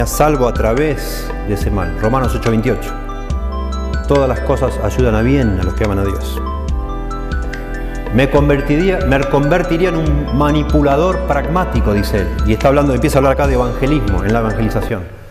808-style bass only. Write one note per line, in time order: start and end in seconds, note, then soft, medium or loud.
0.00 0.53 E1 loud
0.55 1.31 E1 loud
1.29 1.47 G1 loud
1.45 1.60 E1 loud
1.61 2.22 E1 loud
2.25 3.26 D1 loud
3.30 3.91 C2 loud
3.94 4.69 C2 loud
4.68 4.85 B1 loud
4.83 4.98 C2 loud
4.99 5.60 C2 loud
5.63 6.49 C2 loud
6.47 6.67 D2 loud
6.68 7.29 E1 loud
7.32 8.07 E1 loud
8.06 8.23 G1 loud
8.22 8.37 E1 loud
8.37 8.98 E1 loud
9.01 10.02 D1 loud
10.06 10.67 B1 loud
10.70 11.45 B1 loud
11.44 11.61 A1 loud
11.59 11.74 B1 loud
11.75 12.36 B1 loud
12.39 13.25 B1 loud
13.23 13.43 C2 loud
13.44 14.05 E1 loud
14.08 14.83 E1 loud
14.82 14.89 G1 loud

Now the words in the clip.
a salvo a través de ese mal. Romanos 8:28. Todas las cosas ayudan a bien a los que aman a Dios. Me convertiría, me convertiría en un manipulador pragmático, dice él. Y está hablando, empieza a hablar acá de evangelismo, en la evangelización.